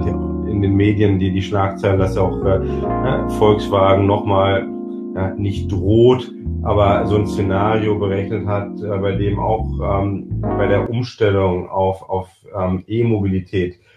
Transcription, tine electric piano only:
Already playing: F#3 A#3 C#4 D#4 F4
1.97 C#4 A#4
2.24 C4 G#4
2.42 A#3 F#4
2.69 G#3 F4
2.83 G#3 A#3 C4
2.88 D4 F4
6.86 F#3 A#3 C#4
6.91 D#4 F4
10.43 G#3 A#3
10.47 C#4 D#4 F#4

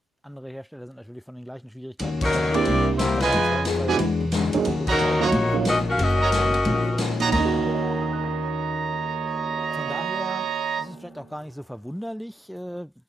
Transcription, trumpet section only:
3.21 F4 B4 D#5 G#5
3.87 F#4 D5 E5 G#5
4.86 F#4 C#5 D#5 A#5
5.20 F#4 C#5 D#5 A#5
6.20 F#4 C#5 D#5 A#5
7.19 F#4 C#5 D#5 A#5
7.31 C#5 D#5 A#5

